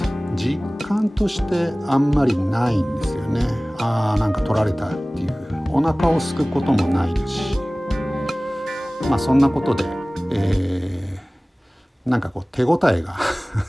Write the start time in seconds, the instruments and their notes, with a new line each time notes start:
0.01 fingered electric bass F2, grand piano F3 G#3 D4 G4, kick, closed hi-hat
0.41 closed hi-hat
0.60 grand piano F3 G#3 D4
0.64 grand piano G4
0.80 cross-stick, closed hi-hat
1.17 muted fingered electric bass stroke, kick, closed hi-hat
1.22 flugelhorn G4
1.36 fingered electric bass G2, grand piano F3 D4 G#4 G5, kick
1.54 closed hi-hat
1.58 flugelhorn G#4
1.91 muted fingered electric bass stroke, closed hi-hat
2.13 fingered electric bass G#2, kick
2.29 flugelhorn C5, cross-stick, closed hi-hat
2.66 fingered electric bass D2, closed hi-hat
3.01 fingered electric bass D#2, grand piano D#3 A#3 C4 G4, kick, closed hi-hat
3.07 flugelhorn A#4
3.40 flugelhorn C5, kick, closed hi-hat
3.79 flugelhorn D#5, cross-stick, closed hi-hat
4.16 muted fingered electric bass stroke, kick, cross-stick, closed hi-hat
4.37 fingered electric bass D2, grand piano D#3 A#3 C4 A#4, kick
4.54 fingered electric bass D#2, snare
4.89 grand piano D#3 A#3 C4, muted fingered electric bass stroke, high tom
4.93 grand piano G4
5.14 fingered electric bass F2
5.28 grand piano D#5, muted fingered electric bass stroke, mid tom
5.50 fingered electric bass D#2, grand piano G5, mid tom
5.66 fingered electric bass D#3, floor tom
5.77 grand piano A#5
5.88 floor tom
5.99 grand piano F3 G#3 D4 G4, clean electric guitar G#3 D4, kick, crash
6.04 fingered electric bass F2, clean electric guitar G4
6.40 muted clean electric guitar stroke, closed hi-hat
6.60 grand piano F3 G#3 D4, clean electric guitar G#3 D4 G4
6.64 grand piano G5
6.78 clean electric guitar G#3 D4 G4, flugelhorn G#4, cross-stick, closed hi-hat
7.16 fingered electric bass C2, muted clean electric guitar stroke, kick, cross-stick, closed hi-hat
7.35 grand piano F3 G#3 D4 G4, clean electric guitar D4 G4
7.39 clean electric guitar G#3
7.53 flugelhorn C5, muted clean electric guitar stroke, kick, closed hi-hat
7.75 muted clean electric guitar stroke, muted fingered electric bass stroke
7.87 grand piano F3 G#3 D4 G4, clean electric guitar G#3, kick, closed hi-hat
7.91 fingered electric bass D2, clean electric guitar D4 G4
8.13 clean electric guitar G#3 D4 G4
8.29 muted clean electric guitar stroke, cross-stick, closed hi-hat
8.66 clean electric guitar G#3 D4 G4, open hi-hat
8.88 muted clean electric guitar stroke
9.00 fingered electric bass D#2, grand piano D#3 G3 D4 F4, clean electric guitar G3, flugelhorn A#4, closed hi-hat
9.05 clean electric guitar D4 F4
9.40 flugelhorn A#4, muted clean electric guitar stroke, closed hi-hat
9.59 grand piano D#3 G3 D4 F4, clean electric guitar F4, muted fingered electric bass stroke
9.64 clean electric guitar G3 D4
9.78 clean electric guitar G3 D4 F4, cross-stick, closed hi-hat
10.15 fingered electric bass F2, muted clean electric guitar stroke, closed hi-hat
10.37 clean electric guitar G3 D4 F4
10.53 kick, closed hi-hat